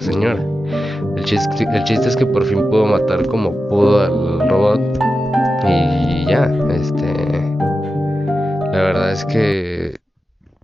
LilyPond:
<<
  \new Staff \with { instrumentName = "Felt piano" } { \time 3/4 \key g \minor \tempo 4 = 95 << { bes'4 d''4 g''8 f''8 | ees''4 d''8 c''4 r8 | c''4 ees''4 a''8 g''8 | f''4 ees''8 d''4 r8 |
g''4 f''8 ees''8 d''4 | } \\ { d'4. r4. | g'4. r4. | ees'4. r4. | bes'4 fis'4. r8 |
bes'4. r4. | } >> }
  \new Staff \with { instrumentName = "Felt piano" } { \clef bass \time 3/4 \key g \minor g,8 d8 bes8 g,8 d8 bes8 | c8 g8 c'8 ees'8 c'8 g8 | c8 a8 c'8 c8 a8 c'8 | d8 bes8 d8 a8 d'8 d8 |
g,8 d8 g4 bes8 d8 | }
>>